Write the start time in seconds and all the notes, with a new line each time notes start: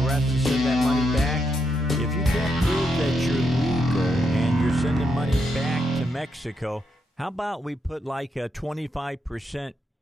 Already playing: C2 C3
0.09 closed hi-hat, shaker
0.28 snare, shaker
0.45 B1 B2, snare, closed hi-hat, shaker
0.81 closed hi-hat, shaker
1.17 D2 D3, kick, closed hi-hat, shaker
1.54 closed hi-hat, shaker
1.73 shaker
1.90 snare, closed hi-hat, shaker
2.26 E1 E2, kick, closed hi-hat, shaker
2.44 snare, shaker
2.60 E1 E2 B2, kick, crash, shaker
2.65 E3
2.98 high tom
3.08 high tom
3.17 high tom
3.26 high tom
3.34 high tom
3.43 high tom
3.52 mid tom
3.61 mid tom
3.70 mid tom
3.79 mid tom
3.88 mid tom
3.97 mid tom
4.06 mid tom
4.15 mid tom
4.23 mid tom
4.33 mid tom
4.42 mid tom
4.51 mid tom
4.60 floor tom
4.70 floor tom
4.78 floor tom
4.87 floor tom
4.97 floor tom
5.32 kick, crash